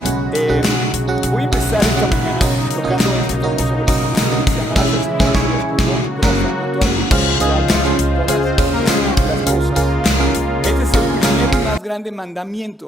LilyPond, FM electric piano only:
<<
  \new Staff \with { instrumentName = "FM electric piano" } { \time 4/4 \key fis \mixolydian \tempo 4 = 102 << { b''16 r2 r16 e''8 fis''8 b''8 | r1 | r1 | \key des \major r1 |
r2 r8 bes''16 aes''16 aes''8 f''8 | } \\ { <cis' fis' gis' fis''>8. <cis' fis' gis' fis''>4 <cis' fis' gis' fis''>8. <cis' fis' gis' fis''>8. <cis' fis' gis' fis''>8. | <cis' fis' ais' dis''>8. <cis' eis' fis' ais' dis''>4 <cis' fis' ais' dis''>8. <cis' fis' ais' dis''>8. <cis' fis' ais' dis''>8. | <cis' e' gis' e''>8 r16 <cis' e' gis' e''>16 <gis'' cis'''>8 r4 <cis' fis' ais' fis''>8 r4 | <des' f' aes' c'' f''>8 <des' f' aes' c'' ees''>8. <des' f' aes' c'' f''>8. <des' f' aes' c'' f''>8 <des' f' aes' c'' f''>8 <des' f' aes' c'' f''>4 |
<des' f' aes' bes' f''>8 <des' f' aes' bes' f''>8. <des' f' aes' bes' f''>8. <des' f' aes' bes' f''>8 <des' f' aes' bes' f''>8 <des' f' aes' bes' f''>8 <des' f' aes' c'' f''>8 | } >> }
  \new Staff \with { instrumentName = "FM electric piano" } { \clef bass \time 4/4 \key fis \mixolydian b,4. r2 r8 | b,4. r2 r8 | r1 | \key des \major des4. r2 r8 |
des4. r2 des8 | }
>>